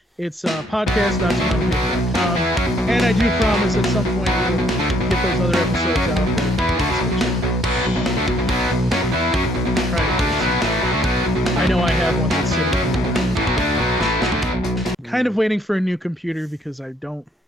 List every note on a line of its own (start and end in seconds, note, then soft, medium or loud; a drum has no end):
0.46 snare medium
0.87 1.08 B1 medium
0.87 1.08 B2 medium
0.87 1.08 F#3 loud
0.87 1.09 B3 loud
0.87 kick loud
0.87 open hi-hat medium
1.09 1.19 B1 medium
1.09 1.18 B2 medium
1.09 1.18 F#3 medium
1.19 1.30 B1 medium
1.19 1.29 B2 medium
1.19 1.29 F#3 medium
1.30 1.40 B1 medium
1.30 1.40 B2 medium
1.30 1.40 F#3 medium
1.30 snare loud
1.30 open hi-hat medium
1.40 1.50 D2 medium
1.40 1.50 D3 medium
1.40 1.50 A3 medium
1.50 1.61 B1 medium
1.50 1.60 B2 medium
1.50 1.60 F#3 medium
1.50 kick medium
1.61 1.72 B1 medium
1.61 1.70 B2 medium
1.61 1.70 F#3 medium
1.71 1.92 B1 loud
1.71 1.92 B2 loud
1.71 1.92 F#3 loud
1.71 1.93 B3 loud
1.71 kick loud
1.71 open hi-hat medium
1.93 2.13 B1 medium
1.93 2.10 B2 medium
1.93 2.11 F#3 medium
2.14 2.24 F#2 medium
2.14 2.25 F#3 medium
2.14 2.25 C#4 medium
2.14 snare loud
2.14 open hi-hat medium
2.25 2.35 B1 medium
2.25 2.35 B2 medium
2.25 2.35 F#3 medium
2.35 2.56 E2 medium
2.35 2.56 E3 medium
2.35 2.56 B3 loud
2.35 2.57 E4 loud
2.57 2.66 F#2 loud
2.57 2.66 F#3 loud
2.57 2.67 C#4 loud
2.57 kick loud
2.57 open hi-hat medium
2.67 2.77 B1 medium
2.67 2.76 B2 medium
2.67 2.77 F#3 medium
2.78 2.88 B1 medium
2.78 2.87 B2 medium
2.78 2.88 F#3 medium
2.88 2.98 B1 medium
2.88 2.98 B2 medium
2.88 2.98 F#3 medium
2.99 3.19 B1 medium
2.99 3.16 B2 medium
2.99 3.17 F#3 medium
2.99 snare loud
2.99 open hi-hat medium
3.20 3.40 E2 medium
3.20 3.41 E3 loud
3.20 3.41 B3 loud
3.20 3.42 E4 loud
3.20 kick medium
3.41 3.52 D2 medium
3.41 3.52 D3 medium
3.41 3.52 A3 loud
3.41 kick loud
3.41 open hi-hat medium
3.52 3.62 B1 medium
3.52 3.62 B2 medium
3.52 3.62 F#3 loud
3.52 snare soft
3.63 3.73 B1 medium
3.63 3.72 B2 medium
3.63 3.73 F#3 medium
3.74 3.84 B1 medium
3.74 3.83 B2 medium
3.74 3.83 F#3 medium
3.84 4.04 B1 medium
3.84 4.01 B2 medium
3.84 4.01 F#3 medium
3.84 snare loud
3.84 open hi-hat medium
4.05 4.25 B1 medium
4.05 4.22 B2 medium
4.05 4.22 F#3 medium
4.26 4.46 B1 loud
4.26 4.46 B2 loud
4.26 4.47 F#3 medium
4.26 4.47 B3 loud
4.26 kick loud
4.26 open hi-hat medium
4.48 4.57 B1 medium
4.48 4.57 B2 medium
4.48 4.57 F#3 medium
4.58 4.68 B1 medium
4.58 4.68 B2 medium
4.58 4.69 F#3 medium
4.69 4.79 B1 medium
4.69 4.79 B2 medium
4.69 4.80 F#3 medium
4.69 snare loud
4.69 open hi-hat medium
4.79 4.89 D2 medium
4.79 4.89 D3 medium
4.79 4.90 A3 loud
4.90 5.00 B1 medium
4.90 4.99 B2 medium
4.90 5.00 F#3 medium
4.90 kick medium
5.00 5.10 B1 medium
5.00 5.10 B2 medium
5.00 5.11 F#3 medium
5.11 5.31 B1 medium
5.11 5.30 B2 medium
5.11 5.31 F#3 loud
5.11 5.32 B3 loud
5.11 kick loud
5.11 open hi-hat medium
5.32 5.52 B1 medium
5.32 5.49 B2 medium
5.32 5.49 F#3 medium
5.53 5.63 F#2 loud
5.53 5.63 F#3 loud
5.53 5.64 C#4 medium
5.53 snare loud
5.53 open hi-hat medium
5.64 5.74 B1 medium
5.64 5.74 B2 medium
5.64 5.74 F#3 medium
5.74 5.94 E2 medium
5.74 5.95 E3 loud
5.74 5.95 B3 loud
5.74 5.95 E4 loud
5.95 6.05 F#2 medium
5.95 6.05 F#3 medium
5.95 6.06 C#4 loud
5.95 kick loud
5.95 open hi-hat medium
6.06 6.16 B1 medium
6.06 6.16 B2 medium
6.06 6.17 F#3 medium
6.17 6.26 B1 medium
6.17 6.27 B2 medium
6.17 6.27 F#3 medium
6.17 kick medium
6.27 6.36 B1 medium
6.27 6.37 B2 medium
6.27 6.38 F#3 medium
6.37 6.57 B1 medium
6.37 6.55 B2 medium
6.37 6.55 F#3 medium
6.37 snare loud
6.37 open hi-hat medium
6.59 6.79 E2 medium
6.59 6.79 E3 loud
6.59 6.80 B3 loud
6.59 6.80 E4 loud
6.59 kick medium
6.69 kick medium
6.79 6.90 D2 medium
6.79 6.90 D3 medium
6.79 6.90 A3 loud
6.79 kick loud
6.79 open hi-hat medium
6.90 7.00 B1 medium
6.90 7.00 B2 medium
6.90 7.01 F#3 medium
7.01 7.11 B1 medium
7.01 7.11 B2 medium
7.01 7.11 F#3 medium
7.11 7.21 B1 medium
7.11 7.21 B2 medium
7.11 7.21 F#3 medium
7.21 7.42 B1 medium
7.21 7.39 B2 medium
7.21 7.39 F#3 medium
7.21 snare loud
7.21 open hi-hat medium
7.43 7.63 B1 medium
7.43 7.60 B2 medium
7.43 7.61 F#3 medium
7.64 7.84 B1 medium
7.64 7.85 B2 medium
7.64 7.85 F#3 loud
7.64 7.85 B3 loud
7.64 kick loud
7.64 crash medium
7.85 7.95 B1 medium
7.85 7.95 B2 medium
7.85 7.95 F#3 medium
7.96 8.05 B1 medium
7.96 8.05 B2 medium
7.96 8.06 F#3 medium
8.06 8.16 B1 medium
8.06 8.16 B2 medium
8.06 8.17 F#3 medium
8.06 snare loud
8.06 open hi-hat medium
8.17 8.27 D2 medium
8.17 8.27 D3 medium
8.17 8.27 A3 loud
8.28 8.37 B1 medium
8.28 8.38 B2 medium
8.28 8.38 F#3 medium
8.28 kick medium
8.38 8.48 B1 medium
8.38 8.48 B2 medium
8.38 8.49 F#3 medium
8.49 8.69 B1 medium
8.49 8.69 B2 loud
8.49 8.70 F#3 loud
8.49 8.70 B3 loud
8.49 kick loud
8.49 open hi-hat medium
8.70 8.90 B1 medium
8.70 8.87 B2 medium
8.70 8.88 F#3 medium
8.91 9.02 F#2 medium
8.91 9.02 F#3 medium
8.91 9.02 C#4 medium
8.91 snare loud
8.91 open hi-hat medium
9.02 9.12 B1 medium
9.02 9.13 B2 medium
9.02 9.13 F#3 medium
9.13 9.33 E2 medium
9.13 9.34 E3 loud
9.13 9.34 B3 loud
9.13 9.34 E4 loud
9.34 9.44 F#2 medium
9.34 9.44 F#3 medium
9.34 9.45 C#4 loud
9.34 kick loud
9.34 open hi-hat medium
9.45 9.55 B1 medium
9.45 9.54 B2 medium
9.45 9.55 F#3 medium
9.56 9.66 B1 medium
9.56 9.65 B2 medium
9.56 9.66 F#3 medium
9.67 9.76 B1 medium
9.67 9.77 B2 medium
9.67 9.77 F#3 medium
9.76 9.97 B1 medium
9.76 9.94 B2 medium
9.76 9.94 F#3 medium
9.76 snare loud
9.76 open hi-hat medium
9.98 10.08 A1 medium
9.98 10.08 A2 loud
9.98 10.08 E3 loud
9.98 kick medium
10.09 10.19 B1 medium
10.09 10.19 B2 medium
10.09 10.19 F#3 loud
10.19 10.39 D2 medium
10.19 10.40 D3 medium
10.19 10.40 A3 loud
10.19 10.41 D4 loud
10.19 kick loud
10.19 open hi-hat medium
10.31 snare soft
10.41 10.61 B1 medium
10.41 10.61 B2 medium
10.41 10.61 F#3 medium
10.41 10.62 B3 medium
10.61 10.82 A1 medium
10.61 10.82 A2 medium
10.61 10.82 E3 medium
10.61 10.82 A3 medium
10.61 snare loud
10.61 open hi-hat medium
10.83 10.93 B1 medium
10.83 10.92 B2 loud
10.83 10.93 F#3 loud
10.92 11.04 D2 medium
10.92 11.03 D3 medium
10.92 11.03 A3 loud
11.03 11.24 B1 loud
11.03 11.24 B2 loud
11.03 11.24 F#3 loud
11.03 11.25 B3 loud
11.03 kick loud
11.03 open hi-hat medium
11.25 11.36 B1 medium
11.25 11.35 B2 medium
11.25 11.35 F#3 medium
11.36 11.46 B1 medium
11.36 11.46 B2 medium
11.36 11.46 F#3 medium
11.46 11.56 B1 medium
11.46 11.57 B2 medium
11.46 11.57 F#3 medium
11.46 snare loud
11.46 open hi-hat medium
11.57 11.66 D2 medium
11.57 11.67 D3 medium
11.57 11.68 A3 loud
11.67 11.77 B1 medium
11.67 11.78 B2 medium
11.67 11.78 F#3 medium
11.67 kick medium
11.78 11.88 B1 medium
11.78 11.88 B2 medium
11.78 11.88 F#3 medium
11.88 12.08 B1 medium
11.88 12.09 B2 medium
11.88 12.09 F#3 loud
11.88 12.10 B3 loud
11.88 kick loud
11.88 open hi-hat medium
12.10 12.29 B1 medium
12.10 12.27 B2 medium
12.10 12.27 F#3 medium
12.31 12.41 F#2 loud
12.31 12.41 F#3 medium
12.31 12.41 C#4 loud
12.31 snare loud
12.31 open hi-hat medium
12.42 12.51 B1 medium
12.42 12.52 B2 medium
12.42 12.52 F#3 medium
12.52 12.72 E2 loud
12.52 12.73 E3 loud
12.52 12.73 B3 medium
12.52 12.74 E4 loud
12.73 12.83 F#2 medium
12.73 12.84 F#3 medium
12.73 12.84 C#4 loud
12.73 kick loud
12.73 open hi-hat medium
12.83 12.94 B1 medium
12.83 12.95 B2 medium
12.83 12.95 F#3 medium
12.94 13.04 B1 medium
12.94 13.05 B2 medium
12.94 13.05 F#3 medium
12.94 kick medium
13.05 13.15 B1 medium
13.05 13.14 B2 medium
13.05 13.15 F#3 medium
13.16 13.36 B1 medium
13.16 13.33 B2 medium
13.16 13.33 F#3 medium
13.16 snare loud
13.16 open hi-hat medium
13.37 13.47 A1 medium
13.37 13.47 A2 loud
13.37 13.48 E3 loud
13.37 kick medium
13.47 13.57 B1 medium
13.47 13.58 B2 medium
13.47 13.58 F#3 loud
13.47 kick medium
13.58 13.78 D2 medium
13.58 13.79 D3 medium
13.58 13.79 A3 loud
13.58 13.80 D4 loud
13.58 kick medium
13.58 open hi-hat medium
13.79 13.99 B1 medium
13.79 14.00 B2 medium
13.79 14.01 F#3 medium
13.79 14.01 B3 medium
14.00 14.20 A1 medium
14.00 14.21 A2 medium
14.00 14.22 E3 loud
14.00 14.22 A3 medium
14.00 snare medium
14.22 14.32 B1 medium
14.22 14.31 B2 medium
14.22 14.32 F#3 loud
14.22 snare medium
14.32 14.42 D2 medium
14.32 14.42 D3 medium
14.32 14.43 A3 loud
14.32 floor tom medium
14.42 14.52 B1 medium
14.42 14.52 B2 medium
14.42 14.52 F#3 loud
14.42 kick loud
14.42 closed hi-hat medium
14.53 14.63 B1 medium
14.53 14.62 B2 medium
14.53 14.63 F#3 medium
14.64 14.84 B1 medium
14.64 14.81 B2 medium
14.64 14.82 F#3 medium
14.64 closed hi-hat medium
14.76 snare soft
14.85 14.95 B1 medium
14.85 14.94 B2 medium
14.85 14.94 F#3 medium
14.85 snare loud
14.85 closed hi-hat medium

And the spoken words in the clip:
it's uh, podcast.toonamifaithful.com. And I do promise at some point we will get those other episodes out that me and Sketch have not gotten out yet, which we will try to do at some point. I know I have one that's sitting here that I need to do, but I'm kind of waiting for a new computer because I don't